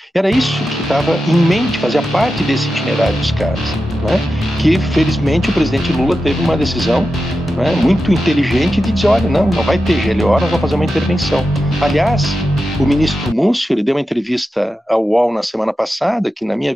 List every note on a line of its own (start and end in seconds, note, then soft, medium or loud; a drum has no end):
0.32 0.66 D2 loud
0.32 0.65 A2 medium
0.32 0.67 D3 loud
0.32 cajon bass loud
0.67 0.85 D2 medium
0.67 0.83 A2 medium
0.67 0.83 D3 loud
0.67 cajon slap loud
0.84 1.00 D2 medium
0.84 0.99 A2 medium
0.84 1.00 D3 loud
0.84 cajon bass medium
1.00 1.33 D2 medium
1.00 1.33 A2 loud
1.00 1.34 D3 loud
1.00 cajon bass loud
1.33 1.51 D2 medium
1.33 1.50 A2 medium
1.33 1.50 D3 medium
1.33 cajon slap loud
1.51 1.66 D2 medium
1.51 1.67 A2 medium
1.51 1.67 D3 medium
1.51 cajon bass medium
1.67 2.01 D2 medium
1.67 2.02 A2 loud
1.67 2.02 D3 loud
1.67 cajon bass loud
2.02 2.19 D2 medium
2.02 2.18 A2 medium
2.02 2.18 D3 loud
2.02 cajon slap loud
2.20 2.34 D2 medium
2.20 2.35 A2 medium
2.20 2.36 D3 loud
2.20 cajon bass medium
2.36 2.69 D2 medium
2.36 2.69 A2 loud
2.36 2.70 D3 loud
2.36 cajon bass loud
2.70 2.88 D2 medium
2.70 2.88 A2 medium
2.70 2.87 D3 medium
2.88 3.02 D2 medium
2.88 3.03 A2 medium
2.88 3.03 D3 medium
3.03 3.17 D1 loud
3.03 3.20 D2 medium
3.03 3.20 A2 loud
3.03 3.21 D3 loud
3.03 cajon bass loud
3.21 3.34 D1 medium
3.21 3.37 D2 medium
3.21 3.38 A2 medium
3.21 cajon bass medium
3.38 3.52 D1 medium
3.38 3.54 D2 medium
3.38 3.54 A2 medium
3.38 cajon slap loud
3.55 3.69 D1 medium
3.55 3.72 D2 loud
3.55 3.72 A2 loud
3.55 3.72 D3 loud
3.74 3.85 D1 medium
3.74 3.89 D2 medium
3.74 3.89 A2 medium
3.74 cajon bass loud
3.90 4.02 D1 medium
3.90 4.06 D2 medium
3.90 4.06 A2 medium
3.90 cajon bass medium
4.07 4.19 D1 medium
4.07 4.22 D2 medium
4.07 4.23 A2 medium
4.07 4.24 D3 medium
4.07 cajon slap loud
4.24 4.37 D1 medium
4.24 4.40 D2 medium
4.24 4.40 A2 medium
4.41 4.53 D1 loud
4.41 4.57 D2 loud
4.41 4.57 A2 medium
4.41 4.58 D3 loud
4.41 cajon bass loud
4.58 4.70 D1 medium
4.58 4.74 D2 medium
4.58 4.74 A2 medium
4.58 cajon bass medium
4.75 4.99 D1 medium
4.75 4.90 D2 medium
4.75 4.90 A2 medium
4.75 cajon slap loud
4.91 5.08 D2 loud
4.91 5.08 A2 medium
4.91 5.09 D3 loud
5.09 5.21 D1 medium
5.09 5.26 D2 medium
5.09 5.26 A2 medium
5.09 cajon bass loud
5.26 5.38 D1 medium
5.26 5.42 D2 medium
5.26 5.42 A2 medium
5.26 cajon bass medium
5.43 5.67 F#1 medium
5.43 5.59 D2 medium
5.43 5.60 A2 loud
5.43 5.60 D3 loud
5.43 cajon slap loud
5.61 5.76 D2 medium
5.61 5.77 A2 medium
5.77 5.89 F1 loud
5.77 5.93 F2 medium
5.77 5.93 C3 medium
5.77 5.94 F3 loud
5.77 cajon bass loud
5.94 6.06 F1 medium
5.94 6.09 F2 medium
5.94 6.09 C3 medium
5.94 cajon bass medium
6.10 6.23 F1 medium
6.10 6.26 F2 medium
6.10 6.27 C3 medium
6.10 cajon slap loud
6.27 6.40 F1 medium
6.27 6.44 F2 loud
6.27 6.45 C3 loud
6.27 6.45 F3 loud
6.45 6.57 F1 loud
6.45 6.61 F2 medium
6.45 6.61 C3 medium
6.45 cajon bass loud
6.62 6.75 F1 medium
6.62 6.78 F2 medium
6.62 6.78 C3 medium
6.62 cajon bass medium
6.80 6.91 F1 medium
6.80 6.96 F2 medium
6.80 6.96 C3 medium
6.80 6.97 F3 medium
6.80 cajon slap loud
6.96 7.08 F1 medium
6.96 7.13 F2 medium
6.96 7.13 C3 medium
7.14 7.26 F1 loud
7.14 7.30 F2 medium
7.14 7.30 C3 medium
7.14 7.31 F3 medium
7.14 cajon bass loud
7.31 7.43 F1 medium
7.31 7.47 F2 medium
7.31 7.47 C3 medium
7.31 cajon bass medium
7.47 7.70 F1 medium
7.47 7.64 F2 medium
7.47 7.63 C3 medium
7.47 cajon slap loud
7.66 7.80 F2 loud
7.66 7.81 C3 loud
7.66 7.82 F3 loud
7.82 7.94 F1 medium
7.82 7.97 F2 medium
7.82 7.98 C3 medium
7.82 cajon bass loud
7.99 8.11 F1 medium
7.99 8.15 F2 medium
7.99 8.15 C3 medium
7.99 cajon bass medium
8.16 8.32 F2 medium
8.16 8.39 F2 medium
8.16 8.32 C3 medium
8.16 8.33 F3 medium
8.16 cajon slap loud
8.34 8.49 F2 medium
8.34 8.50 C3 medium
8.51 8.62 E1 loud
8.51 8.67 C3 medium
8.51 8.67 G3 medium
8.51 8.67 C4 medium
8.51 cajon bass loud
8.67 8.79 E1 medium
8.67 8.84 C3 medium
8.67 8.84 G3 medium
8.67 cajon bass medium
8.84 8.96 E1 medium
8.84 9.00 C3 medium
8.84 9.00 G3 medium
8.84 cajon slap loud
9.02 9.13 E1 medium
9.02 9.17 C3 medium
9.02 9.17 G3 loud
9.02 9.18 C4 loud
9.18 9.30 E1 medium
9.18 9.34 C3 medium
9.18 9.34 G3 medium
9.18 cajon bass loud
9.35 9.47 E1 medium
9.35 9.50 C3 medium
9.35 9.51 G3 medium
9.35 cajon bass medium
9.52 9.63 E1 medium
9.52 9.68 C3 medium
9.52 9.68 G3 medium
9.52 9.69 C4 loud
9.52 cajon slap loud
9.69 9.81 E1 medium
9.69 9.85 C3 medium
9.69 9.85 G3 medium
9.86 9.98 E1 medium
9.86 10.02 C3 medium
9.86 10.03 G3 loud
9.86 10.03 C4 loud
9.86 cajon bass loud
10.04 10.15 E1 medium
10.04 10.19 C3 medium
10.04 10.20 G3 medium
10.04 cajon bass medium
10.20 10.42 E1 medium
10.20 10.37 C3 medium
10.20 10.37 G3 medium
10.20 cajon slap loud
10.39 10.53 C3 loud
10.39 10.54 G3 loud
10.39 10.55 C4 loud
10.54 10.66 E1 loud
10.54 10.70 C3 medium
10.54 10.70 G3 medium
10.54 cajon bass loud
10.71 10.82 E1 medium
10.71 10.86 C3 medium
10.71 10.87 G3 medium
10.71 cajon bass medium
10.88 11.11 E2 medium
10.88 11.04 C3 medium
10.88 11.04 G3 medium
10.88 11.05 C4 loud
10.88 cajon slap loud
11.05 11.21 C3 medium
11.05 11.21 G3 medium
11.22 11.33 G1 medium
11.22 11.38 G2 medium
11.22 11.38 D3 loud
11.22 11.39 G3 loud
11.22 cajon bass loud
11.39 11.50 G1 medium
11.39 11.55 G2 medium
11.39 11.55 D3 medium
11.39 cajon bass medium
11.56 11.68 G1 medium
11.56 11.70 G2 medium
11.56 11.71 D3 medium
11.56 cajon slap loud
11.71 11.85 G1 medium
11.71 11.88 G2 loud
11.71 11.88 D3 medium
11.71 11.89 G3 loud
11.89 12.01 G1 loud
11.89 12.05 G2 medium
11.89 12.05 D3 medium
11.89 cajon bass loud
12.06 12.18 G1 medium
12.06 12.22 G2 medium
12.06 12.22 D3 medium
12.06 cajon bass medium
12.23 12.36 G1 medium
12.23 12.39 G2 medium
12.23 12.40 D3 loud
12.23 12.40 G3 medium
12.23 cajon slap loud
12.40 12.53 G1 medium
12.40 12.56 G2 medium
12.40 12.56 D3 medium
12.57 12.69 G1 loud
12.57 12.73 G2 loud
12.57 12.73 D3 medium
12.57 12.74 G3 loud
12.57 cajon bass loud
12.74 12.86 G1 medium
12.74 12.90 G2 medium
12.74 12.90 D3 medium
12.74 cajon bass medium
12.91 13.15 G1 medium
12.91 13.06 G2 medium
12.91 13.07 D3 loud
12.91 cajon slap loud
13.07 13.24 G2 medium
13.07 13.24 D3 loud
13.07 13.25 G3 loud
13.25 13.32 G1 medium
13.25 13.32 G2 medium
13.25 13.32 D3 medium
13.25 cajon bass loud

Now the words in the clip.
Era isso que estava em mente, fazia parte desse itinerário dos caras, né, que felizmente o presidente Lula teve uma decisão né, muito inteligente de dizer, olha, não, não vai ter GLO, nós vamos fazer uma intervenção. Aliás, o ministro Múcio, ele deu uma entrevista ao UOL na semana passada, que na minha